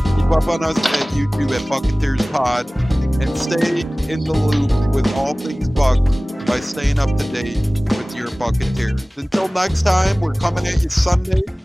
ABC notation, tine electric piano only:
X:1
M:4/4
L:1/16
Q:"Swing 16ths" 1/4=84
K:Fm
V:1 name="Tine electric piano"
[F,A,CEG]6 z [F,A,CEG]8 z | [E,B,C=DG]2 [E,B,CDG]6 [_G,B,_CEA]2 [G,B,CEA]6 | [F,A,CEG]6 z [F,A,CEG]8 z | z16 |]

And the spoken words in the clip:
Keep up on us at YouTube at Bucketeers Pod. And stay in the loop with all things Buck by staying up to date with your Bucketeers. Until next time, we're coming at you Sunday.